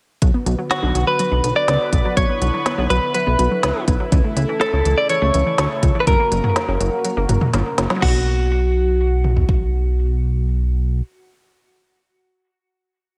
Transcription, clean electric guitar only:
0, 0, Header, 1, 2, 480
1, 0, Start_track
1, 0, Key_signature, 2, "minor"
1, 0, Tempo, 487805
1, 215, Time_signature, 4, 2, 24, 8
1, 12959, End_track
2, 0, Start_track
2, 0, Title_t, "Clean electric guitar"
2, 0, Program_c, 0, 27
2, 696, Note_on_c, 0, 66, 91
2, 1052, Note_off_c, 0, 66, 0
2, 1056, Note_on_c, 0, 71, 98
2, 1531, Note_off_c, 0, 71, 0
2, 1535, Note_on_c, 0, 74, 100
2, 2131, Note_off_c, 0, 74, 0
2, 2135, Note_on_c, 0, 73, 101
2, 2816, Note_off_c, 0, 73, 0
2, 2855, Note_on_c, 0, 71, 90
2, 3083, Note_off_c, 0, 71, 0
2, 3094, Note_on_c, 0, 71, 82
2, 3775, Note_off_c, 0, 71, 0
2, 4536, Note_on_c, 0, 69, 93
2, 4896, Note_on_c, 0, 74, 99
2, 4906, Note_off_c, 0, 69, 0
2, 5007, Note_off_c, 0, 74, 0
2, 5015, Note_on_c, 0, 73, 104
2, 5903, Note_off_c, 0, 73, 0
2, 5907, Note_on_c, 0, 71, 65
2, 5973, Note_off_c, 0, 71, 0
2, 5977, Note_on_c, 0, 70, 82
2, 7377, Note_off_c, 0, 70, 0
2, 7894, Note_on_c, 0, 66, 81
2, 10838, Note_off_c, 0, 66, 0
2, 12959, End_track
0, 0, End_of_file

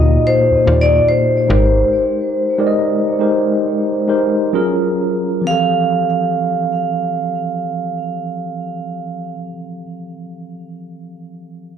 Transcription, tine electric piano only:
0, 0, Header, 1, 2, 480
1, 0, Start_track
1, 0, Tempo, 832178
1, 1096, Time_signature, 4, 2, 24, 8
1, 1586, Tempo, 884956
1, 2546, Tempo, 938967
1, 6256, End_track
2, 0, Start_track
2, 0, Title_t, "Tine electric piano"
2, 0, Program_c, 0, 4
2, 0, Control_c, 0, 64, 127
2, 0, Note_on_c, 0, 46, 76
2, 0, Note_on_c, 0, 58, 68
2, 0, Note_on_c, 0, 63, 69
2, 0, Note_on_c, 0, 65, 67
2, 0, Note_on_c, 0, 66, 56
2, 0, Note_on_c, 0, 67, 64
2, 0, Note_on_c, 0, 74, 106
2, 0, Note_on_c, 0, 75, 91
2, 356, Note_off_c, 0, 46, 0
2, 357, Note_off_c, 0, 58, 0
2, 358, Note_off_c, 0, 63, 0
2, 360, Note_off_c, 0, 65, 0
2, 362, Note_off_c, 0, 67, 0
2, 362, Note_off_c, 0, 75, 0
2, 376, Note_on_c, 0, 46, 72
2, 379, Note_on_c, 0, 58, 67
2, 380, Note_on_c, 0, 63, 63
2, 383, Note_on_c, 0, 65, 73
2, 386, Note_on_c, 0, 67, 68
2, 391, Note_off_c, 0, 74, 0
2, 391, Note_on_c, 0, 74, 77
2, 848, Note_off_c, 0, 63, 0
2, 851, Note_on_c, 0, 56, 74
2, 853, Note_off_c, 0, 67, 0
2, 854, Note_off_c, 0, 46, 0
2, 855, Note_off_c, 0, 58, 0
2, 855, Note_on_c, 0, 63, 75
2, 857, Note_off_c, 0, 65, 0
2, 860, Note_on_c, 0, 67, 82
2, 861, Note_off_c, 0, 74, 0
2, 861, Note_on_c, 0, 70, 83
2, 862, Control_c, 0, 64, 0
2, 865, Note_on_c, 0, 72, 94
2, 866, Note_off_c, 0, 66, 0
2, 973, Control_c, 0, 64, 127
2, 1441, Note_off_c, 0, 56, 0
2, 1443, Note_off_c, 0, 63, 0
2, 1446, Note_off_c, 0, 67, 0
2, 1446, Note_off_c, 0, 70, 0
2, 1448, Note_off_c, 0, 72, 0
2, 1489, Note_on_c, 0, 56, 101
2, 1492, Note_on_c, 0, 63, 77
2, 1494, Note_on_c, 0, 67, 82
2, 1497, Note_on_c, 0, 70, 85
2, 1501, Note_on_c, 0, 74, 81
2, 1527, Note_off_c, 0, 74, 0
2, 1538, Note_on_c, 0, 75, 102
2, 1805, Note_off_c, 0, 56, 0
2, 1806, Note_off_c, 0, 63, 0
2, 1807, Note_off_c, 0, 67, 0
2, 1808, Note_off_c, 0, 70, 0
2, 1825, Note_on_c, 0, 56, 84
2, 1828, Note_off_c, 0, 75, 0
2, 1828, Note_on_c, 0, 63, 82
2, 1833, Note_on_c, 0, 67, 78
2, 1834, Note_on_c, 0, 70, 77
2, 1838, Note_on_c, 0, 72, 83
2, 2279, Note_off_c, 0, 56, 0
2, 2281, Note_off_c, 0, 63, 0
2, 2283, Note_off_c, 0, 67, 0
2, 2284, Note_off_c, 0, 70, 0
2, 2286, Note_off_c, 0, 72, 0
2, 2304, Note_on_c, 0, 56, 83
2, 2307, Note_on_c, 0, 63, 77
2, 2312, Note_on_c, 0, 67, 77
2, 2314, Note_on_c, 0, 70, 83
2, 2317, Note_on_c, 0, 72, 101
2, 2548, Note_off_c, 0, 56, 0
2, 2549, Note_off_c, 0, 63, 0
2, 2550, Note_on_c, 0, 54, 101
2, 2551, Note_off_c, 0, 67, 0
2, 2553, Note_off_c, 0, 70, 0
2, 2553, Control_c, 0, 64, 0
2, 2554, Note_off_c, 0, 72, 0
2, 2554, Note_on_c, 0, 61, 89
2, 2556, Note_on_c, 0, 65, 92
2, 2560, Note_on_c, 0, 68, 90
2, 2563, Note_on_c, 0, 70, 115
2, 2642, Control_c, 0, 64, 127
2, 2998, Note_off_c, 0, 54, 0
2, 3000, Note_off_c, 0, 61, 0
2, 3001, Note_off_c, 0, 65, 0
2, 3003, Note_off_c, 0, 68, 0
2, 3003, Note_on_c, 0, 53, 81
2, 3005, Note_off_c, 0, 70, 0
2, 3016, Note_on_c, 0, 60, 74
2, 3027, Control_c, 0, 64, 0
2, 3028, Note_on_c, 0, 52, 67
2, 3041, Note_on_c, 0, 67, 72
2, 3052, Note_on_c, 0, 69, 89
2, 3118, Control_c, 0, 64, 127
2, 5007, Note_off_c, 0, 53, 0
2, 5019, Note_off_c, 0, 60, 0
2, 5031, Note_off_c, 0, 52, 0
2, 5044, Note_off_c, 0, 67, 0
2, 5056, Note_off_c, 0, 69, 0
2, 6229, Control_c, 0, 64, 0
2, 6256, End_track
0, 0, End_of_file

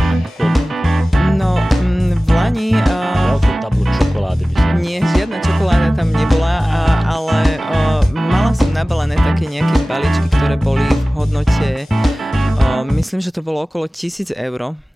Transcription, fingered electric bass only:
0, 0, Header, 1, 2, 480
1, 0, Start_track
1, 0, Tempo, 574713
1, 1902, Time_signature, 4, 2, 24, 8
1, 10884, End_track
2, 0, Start_track
2, 0, Title_t, "Fingered electric bass"
2, 0, Program_c, 0, 33
2, 0, Note_on_c, 0, 40, 85
2, 168, Note_off_c, 0, 40, 0
2, 355, Note_on_c, 0, 52, 94
2, 440, Note_off_c, 0, 52, 0
2, 701, Note_on_c, 0, 40, 76
2, 887, Note_off_c, 0, 40, 0
2, 943, Note_on_c, 0, 38, 98
2, 1128, Note_off_c, 0, 38, 0
2, 1183, Note_on_c, 0, 33, 84
2, 1368, Note_off_c, 0, 33, 0
2, 1428, Note_on_c, 0, 35, 86
2, 1611, Note_off_c, 0, 35, 0
2, 1656, Note_on_c, 0, 32, 70
2, 1844, Note_off_c, 0, 32, 0
2, 1908, Note_on_c, 0, 33, 103
2, 2092, Note_off_c, 0, 33, 0
2, 2264, Note_on_c, 0, 45, 87
2, 2354, Note_off_c, 0, 45, 0
2, 2625, Note_on_c, 0, 31, 84
2, 2909, Note_off_c, 0, 31, 0
2, 3104, Note_on_c, 0, 35, 96
2, 3290, Note_off_c, 0, 35, 0
2, 3350, Note_on_c, 0, 30, 80
2, 3534, Note_off_c, 0, 30, 0
2, 3586, Note_on_c, 0, 27, 76
2, 3771, Note_off_c, 0, 27, 0
2, 3824, Note_on_c, 0, 40, 82
2, 4010, Note_off_c, 0, 40, 0
2, 4194, Note_on_c, 0, 52, 92
2, 4281, Note_off_c, 0, 52, 0
2, 4544, Note_on_c, 0, 40, 69
2, 4731, Note_off_c, 0, 40, 0
2, 4777, Note_on_c, 0, 38, 98
2, 4967, Note_off_c, 0, 38, 0
2, 5021, Note_on_c, 0, 33, 90
2, 5209, Note_off_c, 0, 33, 0
2, 5267, Note_on_c, 0, 35, 91
2, 5453, Note_off_c, 0, 35, 0
2, 5506, Note_on_c, 0, 32, 78
2, 5692, Note_off_c, 0, 32, 0
2, 5743, Note_on_c, 0, 33, 104
2, 5931, Note_off_c, 0, 33, 0
2, 6113, Note_on_c, 0, 45, 81
2, 6201, Note_off_c, 0, 45, 0
2, 6465, Note_on_c, 0, 31, 85
2, 6751, Note_off_c, 0, 31, 0
2, 6945, Note_on_c, 0, 35, 95
2, 7132, Note_off_c, 0, 35, 0
2, 7182, Note_on_c, 0, 30, 86
2, 7370, Note_off_c, 0, 30, 0
2, 7423, Note_on_c, 0, 27, 72
2, 7611, Note_off_c, 0, 27, 0
2, 7663, Note_on_c, 0, 40, 87
2, 7851, Note_off_c, 0, 40, 0
2, 8026, Note_on_c, 0, 52, 88
2, 8117, Note_off_c, 0, 52, 0
2, 8382, Note_on_c, 0, 40, 71
2, 8570, Note_off_c, 0, 40, 0
2, 8622, Note_on_c, 0, 38, 99
2, 8810, Note_off_c, 0, 38, 0
2, 8866, Note_on_c, 0, 33, 93
2, 9052, Note_off_c, 0, 33, 0
2, 9105, Note_on_c, 0, 35, 94
2, 9292, Note_off_c, 0, 35, 0
2, 9343, Note_on_c, 0, 32, 76
2, 9531, Note_off_c, 0, 32, 0
2, 9584, Note_on_c, 0, 33, 95
2, 9771, Note_off_c, 0, 33, 0
2, 9945, Note_on_c, 0, 45, 89
2, 10036, Note_off_c, 0, 45, 0
2, 10298, Note_on_c, 0, 31, 88
2, 10585, Note_off_c, 0, 31, 0
2, 10775, Note_on_c, 0, 35, 90
2, 10884, Note_off_c, 0, 35, 0
2, 10884, End_track
0, 0, End_of_file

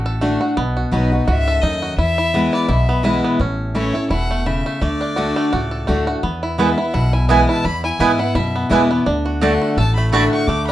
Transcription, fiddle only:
0, 0, Header, 1, 2, 480
1, 0, Start_track
1, 0, Tempo, 353982
1, 774, Time_signature, 4, 2, 24, 8
1, 14524, End_track
2, 0, Start_track
2, 0, Title_t, "Fiddle"
2, 0, Program_c, 0, 110
2, 1273, Note_on_c, 0, 71, 79
2, 1710, Note_off_c, 0, 71, 0
2, 1726, Note_on_c, 0, 76, 115
2, 2189, Note_on_c, 0, 75, 106
2, 2209, Note_off_c, 0, 76, 0
2, 2674, Note_off_c, 0, 75, 0
2, 2682, Note_on_c, 0, 76, 127
2, 3380, Note_off_c, 0, 76, 0
2, 3439, Note_on_c, 0, 74, 96
2, 3643, Note_on_c, 0, 76, 97
2, 3664, Note_off_c, 0, 74, 0
2, 4393, Note_off_c, 0, 76, 0
2, 5092, Note_on_c, 0, 73, 89
2, 5539, Note_off_c, 0, 73, 0
2, 5565, Note_on_c, 0, 78, 100
2, 6049, Note_on_c, 0, 76, 92
2, 6069, Note_off_c, 0, 78, 0
2, 6535, Note_on_c, 0, 74, 103
2, 6555, Note_off_c, 0, 76, 0
2, 7973, Note_off_c, 0, 74, 0
2, 8934, Note_on_c, 0, 76, 80
2, 9409, Note_on_c, 0, 78, 99
2, 9429, Note_off_c, 0, 76, 0
2, 9673, Note_on_c, 0, 80, 84
2, 9693, Note_off_c, 0, 78, 0
2, 9890, Note_off_c, 0, 80, 0
2, 9897, Note_on_c, 0, 80, 94
2, 10140, Note_off_c, 0, 80, 0
2, 10159, Note_on_c, 0, 81, 104
2, 10371, Note_on_c, 0, 83, 118
2, 10392, Note_off_c, 0, 81, 0
2, 10631, Note_off_c, 0, 83, 0
2, 10639, Note_on_c, 0, 80, 96
2, 11111, Note_on_c, 0, 78, 99
2, 11131, Note_off_c, 0, 80, 0
2, 11325, Note_on_c, 0, 76, 91
2, 11345, Note_off_c, 0, 78, 0
2, 11804, Note_off_c, 0, 76, 0
2, 11812, Note_on_c, 0, 74, 77
2, 12158, Note_off_c, 0, 74, 0
2, 12768, Note_on_c, 0, 78, 78
2, 13215, Note_off_c, 0, 78, 0
2, 13248, Note_on_c, 0, 81, 107
2, 13492, Note_off_c, 0, 81, 0
2, 13500, Note_on_c, 0, 83, 86
2, 13702, Note_off_c, 0, 83, 0
2, 13710, Note_on_c, 0, 83, 106
2, 13966, Note_off_c, 0, 83, 0
2, 13993, Note_on_c, 0, 85, 109
2, 14196, Note_on_c, 0, 86, 124
2, 14217, Note_off_c, 0, 85, 0
2, 14460, Note_off_c, 0, 86, 0
2, 14469, Note_on_c, 0, 83, 102
2, 14524, Note_off_c, 0, 83, 0
2, 14524, End_track
0, 0, End_of_file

